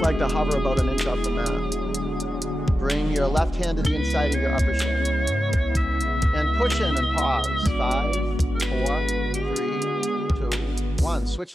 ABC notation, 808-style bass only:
X:1
M:4/4
L:1/16
Q:"Swing 16ths" 1/4=63
K:C#phr
V:1 name="808-style bass" clef=bass
E,,,3 E,,,8 E,,,3 E,,,2 | C,,3 C,,3 G,, C,,2 B,,, C,,6 | G,,,3 G,,,4- G,,, z3 G,,,3 G,,,2 |]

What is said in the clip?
leg to hover about an inch off the mat. Bring your left hand to the inside of your upper shin. And push in and pause. Five, four, three, two, one. Switch